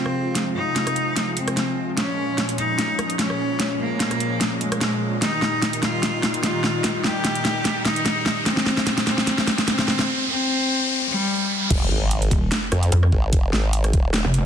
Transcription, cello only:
0.00 0.48 C4 loud
0.56 1.29 D#4 loud
1.37 1.90 C4 medium
1.97 2.51 C#4 loud
2.58 3.12 D#4 loud
3.19 3.72 C#4 loud
3.80 4.54 A#3 loud
4.61 5.14 G#3 medium
5.22 5.75 D#4 loud
5.83 6.36 F4 loud
6.43 6.97 F4 loud
7.04 7.78 G4 loud
7.85 8.39 D#4 loud
8.46 8.99 C4 loud
9.07 9.60 C4 loud
9.68 10.21 C4 loud
10.29 11.02 C4 loud
11.10 11.63 G3 loud

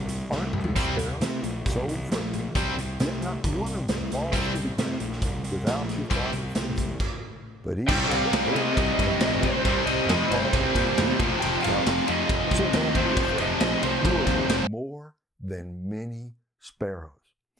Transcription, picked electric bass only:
0.00 0.23 C2 medium
0.32 0.50 C2 medium
0.54 0.72 C2 medium
0.76 1.13 C2 medium
1.21 1.39 C3 medium
1.43 1.61 A#1 medium
1.66 1.84 C2 medium
1.88 2.06 C2 medium
2.10 2.46 A#1 medium
2.55 2.73 C2 medium
2.78 2.96 C2 medium
3.00 3.36 C2 medium
3.44 3.80 C2 medium
3.89 4.07 C2 medium
4.12 4.30 C2 medium
4.33 4.69 C2 medium
4.78 4.96 C3 medium
5.00 5.18 A#1 medium
5.22 5.40 C2 medium
5.44 5.62 C2 medium
5.66 6.02 A#1 medium
6.11 6.29 C2 medium
6.33 6.51 C2 medium
6.55 6.91 C2 medium
7.89 8.02 C2 loud
8.12 8.25 C2 medium
8.33 8.47 C2 loud
8.55 8.68 C3 medium
8.77 8.90 C2 medium
8.99 9.12 G2 medium
9.21 9.48 A#1 medium
9.65 9.79 C2 loud
9.86 10.00 C2 medium
10.08 10.22 F2 medium
10.30 10.44 G1 medium
10.53 10.66 C2 medium
10.75 10.89 A#2 loud
10.98 11.11 D#2 loud
11.20 11.33 F1 medium
11.44 11.56 F1 loud
11.66 11.78 F1 loud
11.87 12.00 F1 loud
12.09 12.22 F2 medium
12.30 12.43 F1 medium
12.51 12.64 C2 loud
12.75 13.01 D#2 loud
13.17 13.30 F1 loud
13.40 13.53 F1 medium
13.61 13.74 A#1 medium
13.83 13.96 C2 medium
14.05 14.18 F1 medium
14.27 14.40 D#2 loud
14.48 14.61 F1 loud

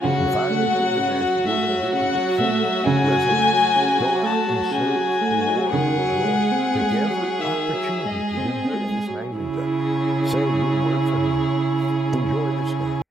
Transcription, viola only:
0.03 0.28 C#3 soft
0.27 0.52 F#3 soft
0.50 0.75 A3 soft
0.74 0.99 F#3 soft
0.97 1.22 C#3 soft
1.21 1.47 F#3 soft
1.46 1.69 A3 soft
1.67 1.94 F#3 soft
1.93 2.17 C#3 soft
2.15 2.41 F#3 soft
2.39 2.65 A3 soft
2.63 2.85 F#3 soft
2.86 3.10 C#3 soft
3.08 3.33 F#3 soft
3.31 3.54 A3 soft
3.53 3.78 F#3 soft
3.76 4.00 C#3 soft
3.99 4.24 F#3 soft
4.23 4.49 A3 soft
4.48 4.73 F#3 soft
4.71 4.98 C#3 soft
4.96 5.23 F#3 soft
5.21 5.49 A3 soft
5.47 5.72 F#3 soft
5.73 6.00 D#3 soft
5.98 6.26 F#3 soft
6.24 6.53 G#3 soft
6.52 6.82 C4 soft
6.81 7.11 G#3 soft
7.09 7.41 F#3 soft
7.39 7.74 D#3 soft
7.73 8.06 F#3 soft
8.05 8.39 G#3 soft
8.38 8.75 C4 soft
8.73 9.08 G#3 soft
9.07 9.39 F#3 soft
9.39 13.02 E4 soft

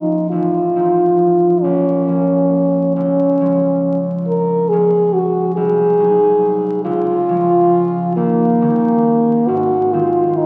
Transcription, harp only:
0.00 0.34 A#1 soft
0.00 0.75 F3 soft
0.00 0.34 C#4 soft
0.00 3.31 F4 soft
0.31 1.67 A1 soft
0.76 2.06 F3 soft
0.76 1.67 C4 soft
0.76 1.67 D#4 soft
1.64 2.99 A#1 soft
2.07 3.39 F3 soft
2.07 2.99 A#3 soft
2.07 3.40 C#4 soft
2.96 5.60 C#2 soft
3.40 4.70 F3 soft
3.40 4.71 G#3 soft
3.40 4.71 C#4 soft
4.72 5.60 F3 soft
4.72 5.99 G#3 soft
4.72 5.61 C#4 soft
5.57 6.88 C2 soft
5.99 6.88 F#3 soft
5.99 7.28 G#3 soft
5.99 6.89 D#4 soft
6.84 8.20 C#2 medium
7.29 8.20 F3 soft
7.29 8.20 G#3 soft
7.29 8.61 C#4 soft
8.17 9.52 D#2 soft
8.61 9.52 D#3 soft
8.61 9.52 G3 soft
8.61 9.52 C#4 soft
9.48 10.46 G#2 medium
9.93 10.46 D#3 soft
9.93 10.46 G#3 soft
9.93 10.46 C4 soft

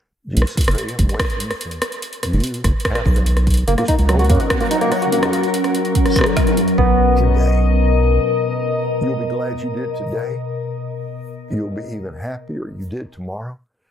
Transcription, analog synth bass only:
0.37 0.44 B1 medium
0.68 0.76 F#1 medium
0.99 1.07 F#1 medium
2.33 2.41 F#1 medium
2.64 2.72 F#1 medium
3.06 3.64 B1 medium
3.68 3.75 F#1 medium
3.99 4.31 C#2 medium
4.30 4.38 F#2 medium
6.78 8.19 B1 loud

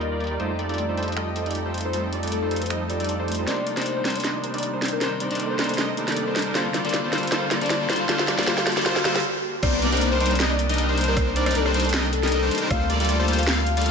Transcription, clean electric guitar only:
3.46 3.74 C3 medium
3.46 3.74 A#3 medium
3.46 3.75 D4 medium
3.46 3.75 D#4 medium
3.46 3.75 C5 medium
3.76 4.02 C3 medium
3.76 4.03 A#3 medium
3.76 4.03 D4 medium
3.76 4.03 D#4 medium
3.76 4.03 C5 medium
4.03 4.98 C3 medium
4.03 4.99 A#3 medium
4.03 4.99 D4 medium
4.03 5.00 D#4 medium
4.07 5.00 C5 loud
5.00 5.28 C3 medium
5.00 5.28 A#3 medium
5.00 5.28 D4 medium
5.00 5.29 D#4 medium
5.00 5.29 C5 medium
5.30 5.56 C3 medium
5.30 5.57 A#3 medium
5.30 5.57 D4 medium
5.30 5.57 D#4 medium
5.30 5.57 C5 loud
5.57 6.52 C3 medium
5.57 6.53 A#3 medium
5.57 6.53 D4 medium
5.57 6.54 D#4 medium
5.61 6.54 C5 loud
6.54 6.82 D3 medium
6.54 6.82 D4 medium
6.54 6.82 F4 medium
6.54 6.82 A4 medium
6.54 6.83 A#4 medium
6.54 6.83 C5 medium
6.84 7.10 D3 medium
6.84 7.10 D4 medium
6.84 7.11 F4 medium
6.84 7.11 A4 medium
6.84 7.11 A#4 medium
6.84 7.11 C5 medium
7.11 7.30 D3 medium
7.11 7.30 D4 medium
7.11 7.30 F4 medium
7.11 7.31 A#4 medium
7.11 7.32 C5 medium
7.31 7.59 D3 medium
7.31 7.59 D4 medium
7.31 7.59 F4 medium
7.31 7.59 A4 medium
7.31 7.60 A#4 medium
7.31 7.60 C5 medium
7.61 7.87 D3 medium
7.61 7.87 D4 medium
7.61 7.88 F4 medium
7.61 7.88 A4 medium
7.61 7.88 A#4 medium
7.61 7.88 C5 medium
7.88 8.07 D3 loud
7.88 8.07 D4 medium
7.88 8.07 F4 medium
7.88 8.08 A#4 medium
7.88 8.09 C5 loud
8.08 8.36 D3 medium
8.08 8.36 D4 medium
8.08 8.36 F4 medium
8.08 8.36 A4 medium
8.08 8.37 A#4 medium
8.08 8.37 C5 medium
8.37 8.45 D3 medium
8.37 8.46 D4 medium
8.37 8.46 F4 medium
8.37 8.46 A4 medium
8.37 8.46 A#4 medium
8.37 8.46 C5 medium
8.46 8.74 D3 medium
8.46 8.74 D4 medium
8.46 8.74 F4 medium
8.46 8.75 A4 medium
8.46 8.75 A#4 medium
8.46 8.75 C5 medium
8.76 8.84 D3 medium
8.76 8.84 D4 medium
8.76 8.84 F4 medium
8.76 8.84 A4 medium
8.76 8.85 A#4 medium
8.76 8.85 C5 medium
8.85 9.03 D3 medium
8.85 9.03 D4 medium
8.85 9.04 F4 medium
8.85 9.04 A4 medium
8.85 9.04 A#4 medium
8.85 9.04 C5 medium
9.04 9.22 D3 medium
9.04 9.23 D4 medium
9.04 9.23 F4 medium
9.04 9.23 A4 medium
9.04 9.23 A#4 medium
9.04 9.23 C5 medium

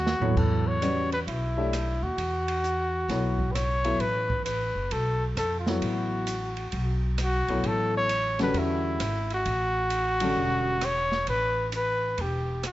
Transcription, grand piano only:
0.22 0.79 F#3 medium
0.22 0.79 B3 medium
0.22 0.79 E4 medium
0.22 0.80 A4 medium
0.22 0.80 C#5 medium
0.82 1.09 G3 medium
0.82 1.09 C#4 medium
0.82 1.09 F#4 medium
0.82 1.09 B4 medium
0.82 1.09 D5 medium
1.57 1.71 A3 medium
1.57 1.72 D4 medium
1.57 1.72 G4 medium
1.57 1.72 C#5 medium
1.57 1.72 E5 medium
3.10 3.37 F#3 medium
3.10 3.37 B3 medium
3.10 3.37 E4 medium
3.10 3.37 A4 medium
3.10 3.37 C#5 medium
3.85 3.99 F#3 medium
3.85 3.99 B3 medium
3.85 3.99 E4 medium
3.85 3.99 A4 medium
3.85 3.99 E5 medium
5.68 6.25 F#3 medium
5.68 6.25 B3 medium
5.68 6.25 E4 medium
5.68 6.25 A4 medium
5.68 6.25 C#5 medium
7.49 8.06 F#3 medium
7.49 8.07 B3 medium
7.49 8.07 E4 medium
7.49 8.07 A4 medium
7.49 8.07 C#5 medium
8.39 8.97 D3 medium
8.39 8.97 G3 medium
8.39 8.97 C#4 medium
8.39 8.98 F#4 medium
8.39 8.98 A4 medium
10.21 10.79 D3 medium
10.21 10.79 G3 medium
10.21 10.79 C#4 medium
10.21 10.79 F#4 medium
10.21 10.79 A4 medium

